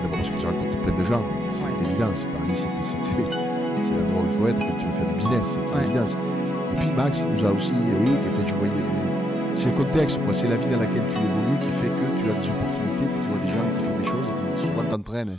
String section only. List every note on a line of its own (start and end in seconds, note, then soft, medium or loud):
0.00 3.14 C#3 medium
0.00 3.16 E3 medium
0.00 3.15 F#3 medium
0.00 14.93 B3 medium
0.00 13.43 G#4 medium
3.15 14.93 C#3 medium
3.29 14.93 F#3 medium
3.41 14.93 E4 medium
13.44 14.93 E2 medium
14.62 14.93 A5 medium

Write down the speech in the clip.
D'abord parce que tu rencontres plein de gens. C'est évident. Paris, c'était, c'était, c'est l'endroit où il faut être quand tu veux faire du business. C'est une évidence. Et puis, Max nous a aussi, oui, quand je voyais, c'est le contexte, quoi. C'est la vie dans laquelle tu évolues qui fait que tu as des opportunités, puis tu vois des gens qui font des choses et qui souvent t'entraînent.